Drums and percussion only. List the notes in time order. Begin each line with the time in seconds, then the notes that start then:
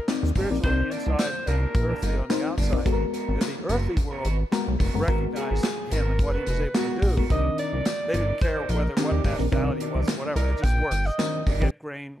0.08 snare, clap, closed hi-hat, tambourine
0.35 kick, open hi-hat, tambourine
0.64 kick, closed hi-hat, tambourine
0.91 closed hi-hat, tambourine
1.19 snare, clap, closed hi-hat, tambourine
1.47 closed hi-hat, tambourine
1.75 kick, closed hi-hat, tambourine
2.02 closed hi-hat, tambourine
2.30 snare, clap, closed hi-hat, tambourine
2.58 kick, open hi-hat, tambourine
2.73 kick
2.86 kick, closed hi-hat, tambourine
3.13 closed hi-hat, tambourine
3.41 snare, clap, closed hi-hat, tambourine
3.69 closed hi-hat, tambourine
3.97 kick, closed hi-hat, tambourine
4.25 closed hi-hat, tambourine
4.53 snare, clap, closed hi-hat, tambourine
4.80 kick, open hi-hat, tambourine
5.08 kick, closed hi-hat
5.36 closed hi-hat, tambourine
5.63 snare, clap, closed hi-hat, tambourine
5.91 closed hi-hat, tambourine
6.19 kick, closed hi-hat, tambourine
6.46 closed hi-hat, tambourine
6.75 snare, clap, closed hi-hat, tambourine
7.02 kick, open hi-hat, tambourine
7.17 kick
7.30 kick, closed hi-hat, tambourine
7.58 closed hi-hat, tambourine
7.85 snare, clap, closed hi-hat, tambourine
8.14 closed hi-hat, tambourine
8.41 kick, closed hi-hat, tambourine
8.69 closed hi-hat, tambourine
8.97 snare, clap, closed hi-hat, tambourine
9.24 kick, open hi-hat, tambourine
9.52 kick, closed hi-hat, tambourine
9.80 closed hi-hat
10.08 snare, clap, closed hi-hat, tambourine
10.36 closed hi-hat, tambourine
10.64 kick, closed hi-hat, tambourine
10.91 closed hi-hat, tambourine
11.19 snare, clap, closed hi-hat, tambourine
11.47 kick, open hi-hat, tambourine
11.62 kick